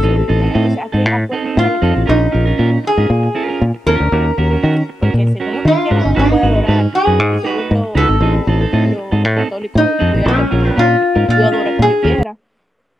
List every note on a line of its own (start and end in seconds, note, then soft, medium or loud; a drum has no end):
0.00 0.21 A1 loud
0.00 0.23 C4 medium
0.00 0.16 D#4 medium
0.00 0.77 A4 medium
0.04 0.15 A4 medium
0.16 muted clean electric guitar stroke soft
0.28 0.47 A1 medium
0.28 0.42 C4 medium
0.28 0.41 D#4 medium
0.28 0.40 A4 medium
0.42 0.52 C4 soft
0.42 0.53 D#4 medium
0.42 0.54 A4 medium
0.53 0.72 A2 loud
0.53 0.74 C4 medium
0.53 0.67 D#4 medium
0.53 0.66 A4 medium
0.67 muted clean electric guitar stroke soft
0.80 muted clean electric guitar stroke soft
0.92 1.06 G#2 medium
0.92 1.03 C4 soft
0.92 1.04 D#4 medium
0.92 1.05 A4 medium
1.04 1.23 A2 medium
1.04 muted clean electric guitar stroke soft
1.18 muted clean electric guitar stroke soft
1.32 1.45 C4 medium
1.32 1.44 D#4 medium
1.32 1.43 A4 medium
1.44 1.60 C4 medium
1.44 1.60 D#4 medium
1.44 1.59 A4 medium
1.57 1.66 A2 loud
1.57 2.09 F4 medium
1.70 muted clean electric guitar stroke soft
1.82 1.91 F2 medium
1.82 2.02 C4 medium
1.82 1.95 D#4 medium
1.82 1.94 A4 loud
1.95 2.04 A1 medium
1.95 muted clean electric guitar stroke soft
2.06 2.26 A#1 loud
2.06 2.27 C#4 medium
2.06 2.88 D#4 medium
2.06 2.19 F4 medium
2.06 2.18 A#4 medium
2.20 muted clean electric guitar stroke soft
2.31 2.52 A#1 medium
2.31 2.46 C#4 medium
2.31 2.45 F4 medium
2.31 2.44 A#4 medium
2.45 2.56 C#4 medium
2.45 2.57 F4 medium
2.45 2.58 A#4 medium
2.58 2.76 A#2 medium
2.58 2.78 C#4 medium
2.58 2.72 F4 medium
2.58 2.70 A#4 medium
2.72 muted clean electric guitar stroke soft
2.84 3.59 G#4 medium
2.84 muted clean electric guitar stroke soft
2.97 3.06 G#2 medium
2.97 3.08 C#4 medium
2.97 3.09 F4 soft
2.97 3.09 A#4 medium
3.09 3.27 A#2 medium
3.09 muted clean electric guitar stroke soft
3.23 muted clean electric guitar stroke medium
3.35 3.49 C#4 medium
3.35 3.48 F4 medium
3.35 3.47 A#4 medium
3.48 3.64 C#4 soft
3.48 3.64 F4 medium
3.48 3.63 A#4 medium
3.61 3.71 A#2 medium
3.75 muted clean electric guitar stroke medium
3.86 3.96 D#2 medium
3.86 4.07 C#4 medium
3.86 4.00 F4 medium
3.86 4.85 A#4 medium
3.86 3.99 A#4 medium
4.00 4.08 D2 medium
4.00 muted clean electric guitar stroke soft
4.12 4.30 D#2 loud
4.12 4.32 C#4 medium
4.12 4.26 F#4 medium
4.12 4.25 A#4 medium
4.26 muted clean electric guitar stroke medium
4.38 4.55 D#2 medium
4.38 4.52 C#4 medium
4.38 4.51 F#4 medium
4.38 4.50 A#4 medium
4.51 4.61 C#4 soft
4.51 4.62 F#4 soft
4.51 4.63 A#4 medium
4.63 4.81 D#3 medium
4.63 4.83 C#4 medium
4.63 4.77 F#4 medium
4.63 4.76 A#4 medium
4.77 muted clean electric guitar stroke soft
4.89 muted clean electric guitar stroke soft
5.02 5.11 G#2 medium
5.02 5.13 C#4 medium
5.02 5.14 F#4 medium
5.02 5.14 A#4 medium
5.14 5.31 A#2 medium
5.27 muted clean electric guitar stroke soft
5.40 5.53 C#4 medium
5.40 5.53 F#4 medium
5.40 5.52 A#4 medium
5.53 5.68 C#4 medium
5.53 5.68 F#4 medium
5.53 5.68 A#4 medium
5.65 5.74 D#3 medium
5.65 6.14 F4 medium
5.79 muted clean electric guitar stroke soft
5.90 6.00 G#2 medium
5.90 6.10 C#4 medium
5.90 6.03 F#4 medium
5.90 6.02 A#4 medium
6.03 6.13 G1 medium
6.03 muted clean electric guitar stroke soft
6.15 6.34 G#1 medium
6.15 6.36 D#4 medium
6.15 6.29 F#4 medium
6.15 6.28 B4 medium
6.19 6.76 D#4 medium
6.29 muted clean electric guitar stroke soft
6.42 6.60 G#1 medium
6.42 6.55 D#4 medium
6.42 6.55 F#4 medium
6.42 6.53 B4 medium
6.54 6.65 D#4 soft
6.54 6.66 F#4 medium
6.54 6.67 B4 medium
6.67 6.86 G#2 medium
6.67 6.87 D#4 medium
6.67 6.82 F#4 medium
6.67 6.80 B4 medium
6.76 6.97 C#4 medium
6.81 muted clean electric guitar stroke medium
6.93 7.48 G#4 medium
6.93 muted clean electric guitar stroke soft
7.06 7.20 F#2 medium
7.06 7.19 D#4 medium
7.06 7.19 F#4 medium
7.06 7.20 B4 medium
7.20 7.37 G#2 medium
7.33 muted clean electric guitar stroke soft
7.44 7.58 D#4 medium
7.44 7.58 F#4 medium
7.44 7.67 F#4 medium
7.44 7.57 B4 medium
7.58 7.73 D#4 medium
7.58 7.73 F#4 medium
7.58 7.73 B4 medium
7.71 7.80 G#2 medium
7.84 muted clean electric guitar stroke soft
7.95 8.04 C#2 medium
7.95 8.15 D#4 medium
7.95 8.09 F#4 medium
7.95 8.95 A4 medium
7.95 8.08 B4 loud
8.09 8.17 G#1 medium
8.09 muted clean electric guitar stroke soft
8.20 8.38 A1 loud
8.20 8.41 C4 medium
8.20 8.35 D#4 medium
8.20 8.34 A4 medium
8.36 muted clean electric guitar stroke soft
8.47 8.64 A1 medium
8.47 8.61 C4 medium
8.47 8.60 D#4 medium
8.47 8.60 A4 medium
8.61 8.71 C4 medium
8.61 8.72 D#4 soft
8.61 8.73 A4 medium
8.73 8.90 A2 loud
8.73 8.92 C4 medium
8.73 8.86 D#4 medium
8.73 8.85 A4 medium
8.86 muted clean electric guitar stroke soft
8.98 muted clean electric guitar stroke soft
9.12 9.25 G#2 medium
9.12 9.23 C4 medium
9.12 9.23 D#4 medium
9.12 9.23 A4 medium
9.24 9.41 A2 medium
9.24 muted clean electric guitar stroke soft
9.37 9.48 C4 medium
9.37 9.48 D#4 medium
9.37 9.49 A4 medium
9.49 muted clean electric guitar stroke soft
9.62 muted clean electric guitar stroke medium
9.75 9.84 A2 medium
9.75 10.28 D#4 medium
9.88 muted clean electric guitar stroke medium
9.99 10.10 F2 medium
9.99 10.19 C4 medium
9.99 10.14 D#4 medium
9.99 10.12 A4 medium
10.14 10.22 A1 medium
10.14 muted clean electric guitar stroke soft
10.24 10.43 A#1 loud
10.24 10.45 C#4 medium
10.24 10.79 C#4 medium
10.24 10.38 F4 medium
10.24 10.37 A#4 medium
10.38 muted clean electric guitar stroke soft
10.51 10.69 A#1 medium
10.51 10.65 C#4 medium
10.51 10.64 F4 medium
10.51 10.63 A#4 medium
10.64 10.75 C#4 soft
10.64 10.76 F4 medium
10.64 10.76 A#4 medium
10.76 10.95 A#2 medium
10.76 10.96 C#4 medium
10.76 10.90 F4 medium
10.76 11.29 F4 medium
10.76 10.88 A#4 medium
10.89 muted clean electric guitar stroke soft
11.01 muted clean electric guitar stroke soft
11.15 11.24 G#2 medium
11.15 11.26 C#4 soft
11.15 11.27 F4 medium
11.15 11.27 A#4 medium
11.27 11.46 A#2 medium
11.27 11.81 F4 medium
11.27 muted clean electric guitar stroke soft
11.41 muted clean electric guitar stroke medium
11.52 11.65 C#4 medium
11.52 11.65 F4 medium
11.52 11.64 A#4 medium
11.65 11.81 C#4 medium
11.65 11.81 F4 medium
11.65 11.81 A#4 medium
11.79 11.88 A#2 medium
11.79 12.23 G#4 loud
11.91 muted clean electric guitar stroke soft
12.03 12.14 D#2 medium
12.03 12.23 C#4 medium
12.03 12.15 F4 medium
12.03 12.14 A#4 medium
12.15 12.23 D2 medium
12.15 muted clean electric guitar stroke soft